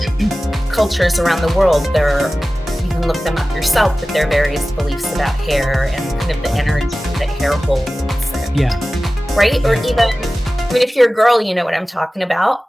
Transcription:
0.07 F4, kick, closed hi-hat
0.19 C#2, snare, closed hi-hat
0.31 C#3 C#4 F4 G#4 C5 F5, closed hi-hat, open hi-hat, high conga
0.43 C#2, closed hi-hat
0.54 C5, kick, snare, clap, closed hi-hat
0.66 closed hi-hat
0.77 C#2 C#3 C#4 F4 G#4 C5 F5, closed hi-hat, open hi-hat, high conga
0.90 C#2, closed hi-hat
1.02 F4, kick, closed hi-hat
1.14 C#2 F4, closed hi-hat
1.25 C#3 C#4 G#4 C5 F5, closed hi-hat, open hi-hat, high conga
1.37 C#2 F3, snare, closed hi-hat
1.49 kick, snare, clap, closed hi-hat
1.61 G#4, closed hi-hat
1.73 G#1 D#3 C#4 G#4 C5 F5, closed hi-hat, open hi-hat
1.84 C#2 C5, closed hi-hat
1.96 F4, kick, closed hi-hat, open hi-hat
2.08 D#1, snare, closed hi-hat, high woodblock
2.20 D#3 C#4 F4 G4 A#4 D#5, closed hi-hat, open hi-hat, high conga, low conga
2.32 A#1, closed hi-hat
2.43 C5, kick, snare, clap, closed hi-hat
2.55 closed hi-hat
2.67 D#1 D#3 C#4 F4 G4 A#4 D#5, snare, closed hi-hat, open hi-hat, high conga
2.78 D#1, kick, snare, closed hi-hat
2.90 F4, kick, closed hi-hat
3.03 D#1 F4, closed hi-hat
3.14 D#3 C#4 G4 A#4 C5 D#5, closed hi-hat, open hi-hat, high conga, low conga
3.26 F1 F4, closed hi-hat, high woodblock
3.38 kick, snare, clap, closed hi-hat
3.50 D#3 C#4 F4 G4 A#4 G5, snare, closed hi-hat
3.62 F1 F3 D#4 G#4 C5 F5, closed hi-hat, open hi-hat
3.73 F1 F4, snare, closed hi-hat, low conga
3.85 F4, kick, closed hi-hat
3.97 F1, snare, closed hi-hat
4.09 F3 D#4 F4 G#4 C5 F5, finger snap, closed hi-hat, open hi-hat, high conga
4.21 F1, closed hi-hat
4.32 C5, finger snap, kick, snare, clap, closed hi-hat
4.45 finger snap, closed hi-hat
4.56 F1 F3 D#4 F4 G#4 C5 F5, closed hi-hat, open hi-hat, high conga
4.68 F1, closed hi-hat
4.80 F4, kick, closed hi-hat
4.92 F1 F4, closed hi-hat
5.03 F3 D#4 G#4 C5 F5, closed hi-hat, open hi-hat, high conga
5.15 F1 F3, snare, closed hi-hat
5.27 kick, snare, clap, closed hi-hat
5.39 G#4, closed hi-hat
5.51 D#1 D#4 G#4 C5 F5, closed hi-hat, open hi-hat
5.63 F1 C5, closed hi-hat
5.74 F4, kick, closed hi-hat, open hi-hat
5.86 A#1, snare, closed hi-hat
5.97 A#2 C#4 F4 G#4 A#4 F5, finger snap, closed hi-hat, open hi-hat, high conga, low conga
6.10 F1, closed hi-hat
6.21 C5, finger snap, kick, snare, clap, closed hi-hat
6.34 finger snap, closed hi-hat
6.45 A#1 A#2 C#4 F4 G#4 A#4 F5, snare, closed hi-hat, open hi-hat, high conga
6.57 A#1, kick, snare, closed hi-hat
6.69 F4, kick, closed hi-hat
6.81 A#1 F4, closed hi-hat
6.92 A#2 C#4 G#4 A#4 F5, snare, closed hi-hat, open hi-hat, high conga, low conga
7.04 A#1 F3, snare, closed hi-hat, high woodblock
7.16 kick, snare, clap, closed hi-hat
7.28 G#4, snare, closed hi-hat
7.40 C#2 C#3 C#4 G#4 A#4 F5, closed hi-hat, open hi-hat
7.51 C#2 C5, snare, closed hi-hat, low conga
7.63 F4, kick, closed hi-hat
7.75 C#2, snare, closed hi-hat
7.87 C#3 C#4 F4 G#4 C5 F5, finger snap, closed hi-hat, open hi-hat, high conga
7.99 C#2, closed hi-hat
8.10 C5, finger snap, kick, snare, clap, closed hi-hat
8.22 finger snap, closed hi-hat
8.34 C#2 C#3 C#4 F4 G#4 C5 F5, closed hi-hat, open hi-hat, high conga
8.46 C#2, closed hi-hat
8.57 F4, kick, closed hi-hat
8.70 C#2 F4, closed hi-hat
8.81 C#3 C#4 G#4 C5 F5, closed hi-hat, open hi-hat, high conga
8.93 C#2 F3, snare, closed hi-hat
9.05 kick, snare, clap, closed hi-hat
9.17 G#4, closed hi-hat
9.28 G#1 D#3 C#4 G#4 C5 F5, closed hi-hat, open hi-hat
9.40 C#2 C5, closed hi-hat
9.52 F4, kick, closed hi-hat, open hi-hat
9.64 D#1, snare, closed hi-hat, high woodblock
9.75 D#3 C#4 F4 G4 A#4 D#5, finger snap, closed hi-hat, open hi-hat, high conga, low conga
9.88 A#1, closed hi-hat
9.99 C5, finger snap, kick, snare, clap, closed hi-hat
10.12 finger snap, closed hi-hat
10.23 D#1 D#3 C#4 F4 G4 A#4 D#5, snare, closed hi-hat, open hi-hat, high conga
10.35 D#1, kick, snare, closed hi-hat
10.46 F4, kick, snare, clap, closed hi-hat
10.58 D#1 F4, snare, closed hi-hat
10.69 D#3 F3 C#4 G4 A#4 D#5, snare, closed hi-hat, open hi-hat, high conga, low conga

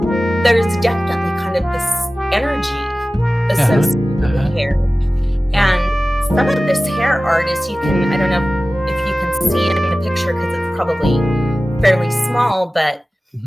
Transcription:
0.00 F2 F3 A#3 D#4
0.05 G#3 A#4
0.10 C5
0.57 G#4
0.84 G4
1.59 C2 F4
2.16 G4
2.40 G#4
3.14 A#1
3.19 A#4
3.68 D3 G3 C4 F4 A#4
4.18 C2
4.45 G#1
4.71 F1
5.54 D5
6.30 D#2 D3 G3 C4 F4 A#4 D#5
6.87 D5
7.15 C5
7.69 A#4
7.83 D3 G3
7.88 C2 C4 F4
7.94 A#4
8.72 C5
9.41 F3 A#3
9.46 F2 D#4 G#4 D5
9.52 C5
10.04 C5
10.30 A#4
10.83 A#4
11.03 A#1 D3 G#3 C4 F4 A#4
11.08 G#4
11.79 A#2
11.85 G#4

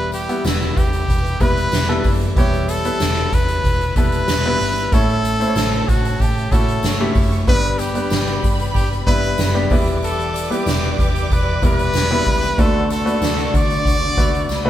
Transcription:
Already playing: E1 E3 G3 B3 E4 G4 B4
0.12 G4, closed hi-hat, tambourine
0.29 G3 B3 E4 F#5, closed hi-hat
0.45 E1 E4, snare, closed hi-hat, tambourine
0.60 closed hi-hat
0.76 E2 G4, kick, closed hi-hat, tambourine
0.93 closed hi-hat
1.08 E1, kick, closed hi-hat, tambourine
1.26 closed hi-hat
1.40 E1 G3 B3 E4 B4, kick, closed hi-hat, tambourine
1.57 closed hi-hat
1.72 E1, snare, closed hi-hat, tambourine
1.89 G3 B3 E4 A4
2.04 F#1 E3 A4, kick, open hi-hat, tambourine
2.21 closed hi-hat
2.36 E1 G3 B3 E4 G4 C#5, kick, closed hi-hat, tambourine
2.53 closed hi-hat
2.68 A4, snare, closed hi-hat, tambourine
2.84 G3 B3 E4 B4, closed hi-hat
3.00 E1, snare, closed hi-hat, tambourine
3.16 closed hi-hat
3.32 E2 B4, kick, closed hi-hat, tambourine
3.48 closed hi-hat
3.64 E1, kick, closed hi-hat, tambourine
3.81 closed hi-hat
3.96 E1 G3 B3 E4 A4 B4, kick, closed hi-hat, tambourine
4.12 closed hi-hat
4.28 E1, snare, closed hi-hat, tambourine
4.46 G3 B3 E4 B4
4.60 G1, open hi-hat, tambourine
4.76 closed hi-hat
4.91 A1 A2 A3 C#4 E4 A4 C#5 A5, kick, closed hi-hat, tambourine
5.09 closed hi-hat
5.24 snare, closed hi-hat, tambourine
5.40 A3 C#4 E4 C5, closed hi-hat
5.47 C#5
5.56 A1, snare, closed hi-hat, tambourine
5.72 closed hi-hat
5.88 A2 F#4, kick, closed hi-hat, tambourine
6.05 closed hi-hat
6.19 A1 G4, kick, closed hi-hat, tambourine
6.38 closed hi-hat
6.51 A1 A3 C#4 E4 F#4 A4, kick, closed hi-hat, tambourine
6.68 closed hi-hat
6.83 G1 C#5 C#6, snare, closed hi-hat, tambourine
7.00 A3 C#4 E4 G4
7.15 F#1, kick, open hi-hat, tambourine
7.32 closed hi-hat
7.46 G1 G2 G3 B3 D4 G4 B4 B5, kick, closed hi-hat, tambourine
7.64 closed hi-hat
7.78 G4, snare, closed hi-hat, tambourine
7.95 G3 B3 D4 B4, closed hi-hat
8.10 G1, snare, closed hi-hat, tambourine
8.27 closed hi-hat
8.42 G2, kick, closed hi-hat, tambourine
8.59 closed hi-hat
8.74 G1 G4, kick, closed hi-hat, tambourine
8.93 closed hi-hat
9.07 G1 G3 B3 D4 E4 B4, kick, closed hi-hat, tambourine
9.23 closed hi-hat
9.38 F#1, snare, closed hi-hat, tambourine
9.54 G3 B3 D4 G4, closed hi-hat
9.70 E1 E3 G3 B3 E4 B4 D5 D6, kick, open hi-hat, tambourine
9.87 closed hi-hat
10.02 A4, closed hi-hat, tambourine
10.20 closed hi-hat
10.34 closed hi-hat, tambourine
10.50 G3 B3 E4 G4 B4, closed hi-hat
10.66 E1, snare, closed hi-hat, tambourine
10.83 closed hi-hat
10.98 E2 G4, kick, closed hi-hat, tambourine
11.16 closed hi-hat
11.30 E1 B4, kick, closed hi-hat, tambourine
11.62 E1 G3 B3 E4 B4, kick, closed hi-hat, tambourine
11.79 closed hi-hat
11.93 E1, snare, closed hi-hat, tambourine
12.11 G3 B3 E4 B4, closed hi-hat
12.25 C#2, kick, open hi-hat, tambourine
12.43 closed hi-hat
12.57 D2 D3 A3 B3 D4 F#4 A4 B4 D5 C#6, kick, closed hi-hat, tambourine
12.90 A4, snare, closed hi-hat, tambourine
13.05 A3 D4 F#4 B4, closed hi-hat
13.22 D2, snare, closed hi-hat, tambourine
13.37 closed hi-hat
13.54 D3 D5, kick, closed hi-hat, tambourine
13.70 closed hi-hat
13.85 D2, kick, closed hi-hat, tambourine
14.17 D2 A3 D4 F#4 B4, kick, closed hi-hat, tambourine
14.34 closed hi-hat
14.49 C#2 B4 B5, snare, tambourine
14.64 A3 D4 F#4 B4, high tom

